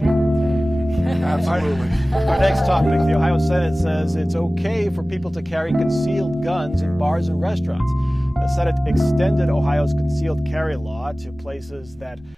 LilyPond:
<<
  \new Staff \with { instrumentName = "Tine electric piano" } { \time 6/8 \key d \minor \tempo 4. = 40 << { r2 r16 <a' e''>16 <d'' g''>16 <c'' f''>16~ | <c'' f''>16 r2 r8. | r2 c'''8 f''8 | r2. | } \\ { <d a c' f' e''>2. | <ees bes d' g' f''>2. | <d a c' e' f' e''>2. | <d a c' f' e''>2. | } >> }
  \new Staff \with { instrumentName = "Fretless electric bass" } { \clef bass \time 6/8 \key d \minor d,4 f,4 c,8 c,8 | ees,4 f,2 | d,4 f,4 c,8 c,8 | d,2. | }
>>